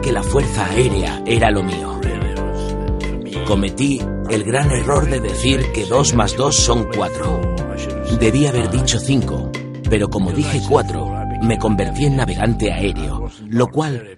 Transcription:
Already playing: analog synth bass G1, tine electric piano G3 C4 D4 F4 A4, flugelhorn B4
0.07 closed hi-hat
0.27 kick
0.40 flugelhorn A4, cross-stick, closed hi-hat
0.72 analog synth bass C2, clean electric guitar F4 A4 C5, cross-stick, closed hi-hat
0.92 analog synth bass G2, tine electric piano G3 D4 F4 A4 D5, kick
1.07 flugelhorn G4, closed hi-hat
1.27 analog synth bass G1
1.37 analog synth bass G1, tine electric piano G3 D4 F4 A4 D5, kick, closed hi-hat
1.58 clean electric guitar F4 A4 C5
1.71 muted clean electric guitar stroke, cross-stick, closed hi-hat
2.03 analog synth bass G#1, clean electric guitar F4 A4 C5, flugelhorn F4, kick, closed hi-hat
2.22 flugelhorn A4, kick
2.36 analog synth bass G1, tine electric piano G3 D4 F4 A4 C5, closed hi-hat
2.69 closed hi-hat
2.88 tine electric piano G3 D4 F4 A4 A#4, kick
2.97 tine electric piano B4, closed hi-hat
3.04 cross-stick
3.33 analog synth bass C2, clean electric guitar F4 A4 C5, closed hi-hat
3.53 analog synth bass G2, tine electric piano G3 D4 F4 A4 C5, kick
3.68 closed hi-hat
3.88 analog synth bass G1
3.98 analog synth bass G1, tine electric piano G3 D4 F4 A4 B4, closed hi-hat
4.07 tine electric piano C5
4.32 muted clean electric guitar stroke, cross-stick, closed hi-hat
4.63 analog synth bass B1, tine electric piano G3 D4 F4 A4, clean electric guitar F4 A4 C5, kick, closed hi-hat
4.67 tine electric piano C5
4.96 analog synth bass A#1, tine electric piano A#2 A#3 D#4 G#4 C5, flugelhorn C5, kick, closed hi-hat
5.29 closed hi-hat
5.48 kick
5.61 flugelhorn A#4, cross-stick, closed hi-hat
5.94 analog synth bass D#2, cross-stick, closed hi-hat
6.13 tine electric piano A#2 A#3 D#4 G#4 A#4, analog synth bass A#2, kick
6.28 flugelhorn C5, closed hi-hat
6.49 analog synth bass A#1
6.58 analog synth bass A#1, tine electric piano A#2 A#3 D#4 G#4 C5, kick, closed hi-hat
6.93 cross-stick, closed hi-hat
7.23 analog synth bass F2, kick, closed hi-hat
7.43 kick
7.58 analog synth bass C2, tine electric piano C3 A#3 D4 F4 C5, flugelhorn D5, closed hi-hat
7.90 closed hi-hat
8.09 tine electric piano C3 A#3 D4 F4 C5, kick
8.22 cross-stick, closed hi-hat
8.54 analog synth bass F2, closed hi-hat
8.74 tine electric piano C3 A#3 D4 F4 C5, analog synth bass C3, kick
8.89 closed hi-hat
9.10 analog synth bass C2
9.20 analog synth bass C2, tine electric piano C3 A#3 D4 F4 B4, closed hi-hat
9.29 tine electric piano C5
9.54 cross-stick, closed hi-hat
9.75 cross-stick
9.84 analog synth bass G#1, tine electric piano C3 A#3 D4 F4 C5, kick, closed hi-hat
10.14 tine electric piano B3
10.20 analog synth bass G1, tine electric piano D4, flugelhorn G5
10.25 tine electric piano G4

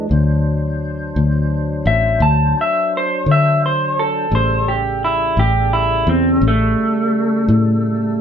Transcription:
0.09 fingered electric bass D2, tonewheel organ F#3 D4 C5
1.16 fingered electric bass D2
1.86 fingered electric bass A1, clean electric guitar E5
2.20 fingered electric bass D2, clean electric guitar A5
2.61 clean electric guitar E5
2.97 clean electric guitar C5
3.26 fingered electric bass D3
3.31 clean electric guitar E5
3.66 clean electric guitar C5
3.99 clean electric guitar A4
4.30 fingered electric bass A1, tonewheel organ C#3 G3 A4
4.35 clean electric guitar C5
4.68 clean electric guitar G4
5.04 clean electric guitar E4
5.37 fingered electric bass A1, clean electric guitar G4
5.73 clean electric guitar E4
6.07 fingered electric bass E2, clean electric guitar C4
6.41 fingered electric bass A1
6.48 clean electric guitar A3
7.48 fingered electric bass A2

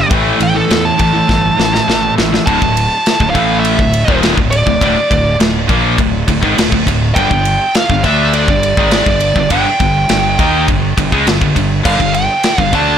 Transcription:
Already playing: distorted electric guitar D3
0.10 fingered electric bass A1, distorted electric guitar A2 E3 A3, kick, ride
0.40 fingered electric bass A1, distorted electric guitar A2 E3, lead electric guitar G5, ride
0.56 distorted electric guitar A2 E3, lead electric guitar A4
0.70 fingered electric bass E2, distorted electric guitar A2 E3, snare, ride
0.85 lead electric guitar A5
0.99 fingered electric bass A1, distorted electric guitar A2 E3, overdriven electric guitar A3, lead electric guitar A5, kick, ride
1.14 distorted electric guitar A2 E3
1.29 fingered electric bass G1, distorted electric guitar A2 E3, kick, snare
1.59 fingered electric bass A1, distorted electric guitar A2 E3, snare
1.74 distorted electric guitar A2 E3, snare
1.88 fingered electric bass A1, distorted electric guitar A2 E3, overdriven electric guitar A3, snare
2.18 fingered electric bass A1, distorted electric guitar A2 E3, snare
2.32 distorted electric guitar A2 E3, snare
2.46 fingered electric bass D1, distorted electric guitar D2 A2, lead electric guitar A5, kick, ride
2.62 fingered electric bass D1, distorted electric guitar D2 A2, kick
2.77 ride
3.06 snare, ride
3.20 fingered electric bass D1, distorted electric guitar D2 A2, kick
3.30 distorted electric guitar A2, lead electric guitar F5
3.34 fingered electric bass A1, distorted electric guitar E3 A3, kick, ride
3.60 lead electric guitar E5
3.65 ride
3.78 fingered electric bass D1, distorted electric guitar D2 A2, kick
3.93 ride
4.08 fingered electric bass D#1, distorted electric guitar D#2 A#2 D#3, kick
4.23 snare, ride
4.37 fingered electric bass D1, distorted electric guitar D2 A2, kick
4.51 lead electric guitar D5, ride
4.67 fingered electric bass D1, distorted electric guitar D2 A2, kick
4.81 fingered electric bass D1, distorted electric guitar D2 A2, kick, ride
5.11 fingered electric bass D1, distorted electric guitar D2 A2, kick, ride
5.40 fingered electric bass D1, distorted electric guitar D2 A2, snare, ride
5.69 fingered electric bass A#1, distorted electric guitar A#2 F3 A#3, kick, ride
5.98 fingered electric bass D1, distorted electric guitar D2 A2, kick, ride
6.28 fingered electric bass D1, distorted electric guitar D2 A2, kick, ride
6.41 fingered electric bass G#1, distorted electric guitar G#2 D#3, kick
6.58 fingered electric bass D1, distorted electric guitar D2 A2, snare, ride
6.72 fingered electric bass D1, distorted electric guitar D2 A2, kick
6.87 fingered electric bass D1, distorted electric guitar D2 A2, kick, ride
7.15 fingered electric bass G1, distorted electric guitar G2 D3, lead electric guitar G5, kick, ride
7.31 fingered electric bass G1, distorted electric guitar G2 D3, kick
7.45 ride
7.75 lead electric guitar F5, snare, ride
7.90 fingered electric bass G1, distorted electric guitar G2 D3, kick
8.04 fingered electric bass D2, distorted electric guitar D3 A3 D4, lead electric guitar E5, kick, ride
8.33 lead electric guitar D5, ride
8.48 fingered electric bass G1, distorted electric guitar G2 D3, kick
8.63 ride
8.77 fingered electric bass G#1, distorted electric guitar G#2 D#3 G#3, kick
8.91 lead electric guitar D5, snare, ride
9.06 fingered electric bass G1, distorted electric guitar G2 D3, kick
9.20 ride
9.36 fingered electric bass G1, distorted electric guitar G2 D3, kick
9.50 fingered electric bass G1, distorted electric guitar G2 D3, lead electric guitar G5, kick, ride
9.80 fingered electric bass G1, distorted electric guitar G2 D3, kick, ride
10.09 fingered electric bass G1, distorted electric guitar G2 D3, snare, ride
10.39 fingered electric bass D#2, distorted electric guitar D#3 A#3 D#4, kick, ride
10.68 fingered electric bass G1, distorted electric guitar G2 D3, kick, ride
10.98 fingered electric bass G1, distorted electric guitar G2 D3, kick, ride
11.12 fingered electric bass C#2, distorted electric guitar C#3 G#3, kick
11.27 fingered electric bass G1, distorted electric guitar G2 D3, snare, ride
11.41 fingered electric bass G1, distorted electric guitar G2 D3, kick
11.55 fingered electric bass G1, distorted electric guitar G2 D3, kick, ride
11.83 fingered electric bass G1, distorted electric guitar G2 D3, lead electric guitar F5, kick, crash
11.99 fingered electric bass G1, distorted electric guitar G2 D3, kick
12.14 lead electric guitar G5, ride
12.43 snare, ride
12.58 fingered electric bass G1, distorted electric guitar G2 D3, lead electric guitar F5, kick
12.73 fingered electric bass D2, distorted electric guitar D3 A3 D4, lead electric guitar A5, kick, ride

